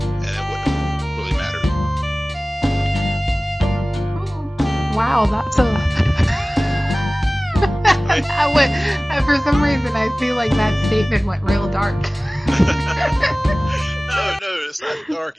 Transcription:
0.00 0.62 G1 loud
0.00 0.22 F3 soft
0.00 0.21 A#3 soft
0.00 0.20 D4 soft
0.00 3.57 F4 soft
0.00 3.58 A#4 soft
0.00 3.58 D5 medium
0.00 3.58 A5 soft
0.00 closed hi-hat medium
0.33 1.04 G4 medium
0.33 closed hi-hat soft
0.65 1.61 D2 medium
0.65 0.86 F3 soft
0.65 0.86 A#3 soft
0.65 0.85 D4 soft
0.65 snare loud
0.65 closed hi-hat medium
0.99 1.38 A#4 medium
0.99 closed hi-hat medium
1.31 kick medium
1.31 snare soft
1.31 closed hi-hat medium
1.36 1.71 D5 medium
1.64 2.59 D2 medium
1.64 1.84 G2 medium
1.64 1.84 F3 medium
1.64 1.85 A#3 medium
1.64 1.85 D4 medium
1.64 kick loud
1.64 closed hi-hat medium
1.69 1.99 C5 medium
1.97 closed hi-hat medium
2.03 2.32 D5 medium
2.29 closed hi-hat medium
2.35 4.25 F5 medium
2.62 3.58 G1 loud
2.62 2.84 F3 soft
2.62 2.83 A#3 soft
2.62 2.82 D4 soft
2.62 snare medium
2.62 closed hi-hat medium
2.94 3.15 G2 medium
2.94 3.15 F3 medium
2.94 3.16 A#3 medium
2.94 3.16 D4 medium
2.94 closed hi-hat medium
3.28 kick medium
3.28 closed hi-hat medium
3.60 4.56 G1 loud
3.60 3.81 G2 medium
3.60 3.81 F3 medium
3.60 3.81 A#3 medium
3.60 3.82 D4 medium
3.60 7.50 F4 medium
3.60 7.51 A#4 soft
3.60 7.52 D5 medium
3.60 7.51 A5 soft
3.60 kick loud
3.60 closed hi-hat medium
3.93 4.15 F3 soft
3.93 4.14 A#3 soft
3.93 4.14 D4 medium
3.93 closed hi-hat soft
4.26 closed hi-hat medium
4.58 5.54 D2 medium
4.58 4.80 F3 soft
4.58 4.80 A#3 soft
4.58 4.79 D4 medium
4.58 snare medium
4.58 closed hi-hat medium
4.64 4.98 G4 medium
4.92 5.31 A#4 medium
4.92 closed hi-hat medium
5.25 kick medium
5.25 closed hi-hat medium
5.30 5.59 C5 medium
5.57 6.53 D2 medium
5.57 5.77 G2 medium
5.57 5.78 F3 medium
5.57 5.78 A#3 medium
5.57 5.78 D4 medium
5.57 kick loud
5.57 closed hi-hat medium
5.63 6.31 D5 medium
5.90 closed hi-hat medium
6.23 closed hi-hat medium
6.29 6.90 F5 medium
6.56 7.51 G1 loud
6.56 6.78 F3 soft
6.56 6.77 A#3 soft
6.56 6.76 D4 soft
6.56 snare loud
6.56 closed hi-hat medium
6.89 7.09 G2 soft
6.89 7.09 F3 medium
6.89 7.09 A#3 medium
6.89 7.10 D4 medium
6.89 closed hi-hat medium
6.94 7.24 G5 medium
7.23 7.56 G5 medium
7.23 kick medium
7.23 closed hi-hat medium
7.54 8.50 G1 loud
7.54 7.75 G2 medium
7.54 7.76 F3 medium
7.54 7.75 A#3 medium
7.54 7.76 D4 medium
7.54 11.44 F4 soft
7.54 11.45 A#4 soft
7.54 11.45 F5 medium
7.54 11.45 A5 soft
7.54 kick medium
7.54 closed hi-hat medium
7.88 8.09 F3 soft
7.88 8.08 A#3 medium
7.88 8.08 D4 medium
7.88 closed hi-hat soft
8.22 8.87 F5 loud
8.22 closed hi-hat soft
8.54 9.48 D2 medium
8.54 8.74 F3 soft
8.54 8.74 A#3 soft
8.54 8.73 D4 soft
8.54 snare medium
8.54 closed hi-hat medium
8.88 9.24 D5 medium
8.88 closed hi-hat medium
9.20 9.53 C5 medium
9.20 kick medium
9.20 closed hi-hat medium
9.52 10.46 D2 medium
9.52 9.72 G2 medium
9.52 9.72 F3 medium
9.52 9.72 A#3 medium
9.52 9.73 D4 medium
9.52 9.90 A#4 medium
9.52 kick loud
9.52 closed hi-hat medium
9.86 10.18 C5 medium
9.86 closed hi-hat medium
10.18 10.51 D5 medium
10.18 closed hi-hat medium
10.51 11.45 G1 loud
10.51 10.71 F3 soft
10.51 10.70 A#3 soft
10.51 10.70 D4 medium
10.51 11.16 D5 medium
10.51 snare loud
10.51 closed hi-hat medium
10.82 11.02 G2 medium
10.82 11.03 F3 medium
10.82 11.03 A#3 medium
10.82 11.03 D4 medium
10.82 closed hi-hat medium
11.16 kick medium
11.16 closed hi-hat medium
11.46 12.43 G1 loud
11.46 11.68 G2 medium
11.46 14.39 F4 medium
11.46 14.39 A#4 medium
11.46 14.39 D5 medium
11.46 14.39 A5 medium
11.46 kick loud
11.46 closed hi-hat medium
11.50 11.69 F3 medium
11.50 11.69 A#3 medium
11.50 11.69 D4 medium
11.80 12.01 F3 soft
11.80 12.01 A#3 medium
11.80 12.00 D4 medium
11.80 closed hi-hat medium
12.15 closed hi-hat medium
12.46 13.41 D2 medium
12.46 12.67 F3 soft
12.46 12.67 A#3 soft
12.46 12.66 D4 soft
12.46 13.19 A#4 medium
12.46 snare loud
12.46 closed hi-hat medium
12.80 closed hi-hat medium
13.12 kick medium
13.12 snare soft
13.12 closed hi-hat medium
13.18 13.83 C5 medium
13.45 14.39 D2 medium
13.45 13.64 G2 medium
13.45 13.65 F3 medium
13.45 13.65 A#3 medium
13.45 13.66 D4 medium
13.45 kick loud
13.45 closed hi-hat medium
13.78 14.12 D5 medium
13.78 closed hi-hat medium
14.11 14.39 G4 medium
14.11 closed hi-hat medium

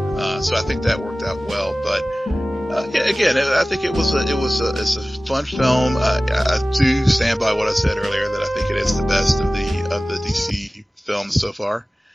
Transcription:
0.00 2.30 D3 soft
0.00 2.30 G3 soft
0.00 2.27 C4 soft
0.00 2.31 F4 soft
0.00 0.44 G4 medium
0.00 2.31 C5 medium
0.12 0.37 A2 soft
0.40 0.65 F2 medium
0.47 0.73 A4 medium
0.65 2.01 D2 medium
0.65 2.29 A#3 soft
0.65 2.29 D4 soft
0.65 2.30 G4 soft
0.65 2.30 A#4 soft
0.65 brush sweep soft
0.71 1.50 A#4 medium
1.49 snare soft
1.49 hi-hat pedal soft
1.53 2.29 C5 medium
2.06 muted upright bass stroke soft
2.26 3.92 G#3 soft
2.26 3.93 C4 soft
2.26 2.35 A4 medium
2.30 3.90 D2 medium
2.30 3.94 D4 soft
2.30 3.95 F4 soft
2.30 2.88 A#4 medium
2.30 brush sweep soft
2.36 3.97 C5 soft
2.92 3.19 A#4 medium
3.12 snare soft
3.12 hi-hat pedal soft
3.17 3.72 G#4 medium
3.71 5.33 G4 medium
3.90 5.56 F3 soft
3.90 5.57 A#3 soft
3.90 brush sweep soft
3.90 snare soft
3.95 5.54 C#2 medium
3.95 5.60 G#3 soft
3.95 5.58 D#4 soft
4.01 5.61 C#5 soft
4.75 snare soft
4.75 hi-hat pedal soft
5.52 8.83 G3 soft
5.52 8.84 C4 soft
5.57 7.17 C2 medium
5.57 8.84 A#3 soft
5.57 8.86 F4 soft
5.57 brush sweep soft
5.63 6.38 A4 medium
5.63 8.89 D5 soft
6.39 snare soft
6.39 hi-hat pedal soft
6.43 7.19 G4 medium
7.21 8.56 G1 medium
7.21 brush sweep soft
7.27 8.11 A#4 medium
8.03 snare soft
8.03 hi-hat pedal soft
8.09 8.94 C5 medium
8.58 8.84 G1 medium
8.58 snare soft
8.85 9.63 F1 medium
8.85 10.50 F3 soft
8.85 10.50 G#3 soft
8.85 10.50 A#3 soft
8.85 10.50 D#4 soft
8.85 brush sweep soft
8.85 snare soft
8.90 9.72 G4 medium
8.90 10.50 C5 soft
9.67 10.47 F2 medium
9.67 snare soft
9.67 hi-hat pedal soft
9.74 10.33 G#4 medium
10.32 10.50 A#4 medium

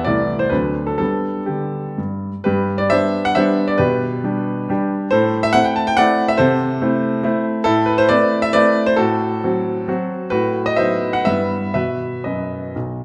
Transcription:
0.05 0.52 C2 medium
0.05 0.49 E3 soft
0.05 0.49 A3 soft
0.05 0.50 E4 soft
0.05 0.40 D5 medium
0.39 0.52 C5 medium
0.50 0.98 D2 medium
0.50 0.95 F#3 soft
0.50 0.96 C4 soft
0.50 0.96 D4 soft
0.50 0.87 B4 medium
0.87 0.96 A4 medium
0.98 1.34 G3 medium
0.98 1.39 B3 soft
0.98 1.39 D4 soft
0.98 1.48 A4 medium
1.46 1.83 D3 soft
1.46 1.97 G4 medium
1.98 2.31 G2 medium
2.44 2.90 G2 medium
2.44 2.77 G4 medium
2.44 2.79 B4 medium
2.78 2.90 D5 medium
2.90 3.33 G3 soft
2.90 3.33 B3 soft
2.90 3.33 D4 medium
2.90 3.23 C5 medium
2.90 3.25 E5 loud
3.25 3.36 F#5 loud
3.35 3.75 G3 medium
3.35 3.75 B3 medium
3.35 3.76 D4 medium
3.35 3.66 C5 medium
3.35 3.68 E5 loud
3.68 3.79 D5 medium
3.78 4.23 B2 medium
3.78 4.23 G4 medium
3.78 4.91 B4 loud
4.24 4.66 G3 medium
4.24 4.66 D4 medium
4.24 4.66 G4 medium
4.69 5.08 G3 medium
4.69 5.08 D4 medium
4.69 5.08 G4 medium
5.11 5.54 A2 medium
5.11 5.42 A4 medium
5.11 5.43 C5 loud
5.43 5.55 E5 loud
5.53 5.94 A3 medium
5.53 5.94 C4 medium
5.53 5.94 E4 medium
5.53 5.65 F#5 loud
5.64 5.76 G5 medium
5.76 5.87 A5 medium
5.87 5.98 G5 loud
5.97 6.35 A3 medium
5.97 6.36 C4 medium
5.97 6.36 E4 medium
5.97 6.27 D5 medium
5.97 6.28 F#5 loud
6.28 6.39 E5 loud
6.37 6.80 C3 medium
6.37 7.40 A4 medium
6.37 7.44 C5 loud
6.82 7.20 A3 medium
6.82 7.20 C4 medium
6.82 7.21 E4 medium
7.23 7.62 A3 medium
7.23 7.62 C4 medium
7.23 7.62 E4 medium
7.64 8.08 A2 medium
7.64 7.86 E4 medium
7.64 7.86 A4 loud
7.86 7.97 B4 medium
7.98 8.09 C5 loud
8.09 8.51 A3 medium
8.09 8.51 C4 medium
8.09 8.51 E4 medium
8.09 8.41 B4 medium
8.09 8.43 D5 loud
8.42 8.54 E5 loud
8.53 8.94 A3 medium
8.53 8.94 C4 medium
8.53 8.94 E4 medium
8.53 8.85 B4 medium
8.53 8.87 D5 loud
8.86 8.98 C5 loud
8.96 9.41 A2 medium
8.96 9.43 F#4 medium
8.96 10.09 A4 loud
9.44 9.84 F#3 medium
9.44 9.85 C4 medium
9.44 9.85 F#4 medium
9.88 10.28 F#3 medium
9.88 10.28 C4 medium
9.88 10.29 F#4 medium
10.30 10.77 A2 medium
10.30 10.64 F#4 medium
10.30 10.65 B4 loud
10.66 10.78 D#5 loud
10.76 11.23 F#3 soft
10.76 11.23 B3 soft
10.76 11.23 D#4 soft
10.76 11.12 C5 medium
10.76 11.14 E5 medium
11.13 11.26 F#5 medium
11.25 11.73 G2 medium
11.25 11.70 G3 soft
11.25 11.71 B3 soft
11.25 11.71 E4 soft
11.25 11.71 B4 medium
11.25 11.73 E5 medium
11.74 12.10 B2 medium
11.74 12.15 B3 soft
11.74 12.15 F#4 soft
11.74 12.21 B4 medium
11.74 12.24 E5 medium
12.24 12.60 F#2 medium
12.24 12.71 B4 soft
12.24 12.74 D#5 medium
12.76 13.05 B1 soft

